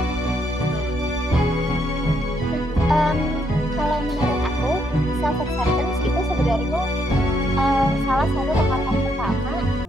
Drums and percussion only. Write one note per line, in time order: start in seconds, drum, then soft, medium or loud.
0.60 taiko mid medium
1.32 taiko loud
2.05 taiko mid medium
2.77 taiko medium
3.50 taiko mid medium
3.86 taiko rim soft
4.21 taiko loud
4.93 taiko mid medium
5.66 taiko medium
6.38 taiko mid medium
7.11 taiko loud
7.83 taiko mid medium
8.55 taiko medium
8.91 taiko high medium
9.28 taiko high medium
9.64 taiko low loud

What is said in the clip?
Betul betul. Nah, um, kalau menurut aku self acceptance itu sebenarnya uh, salah satu tahapan pertama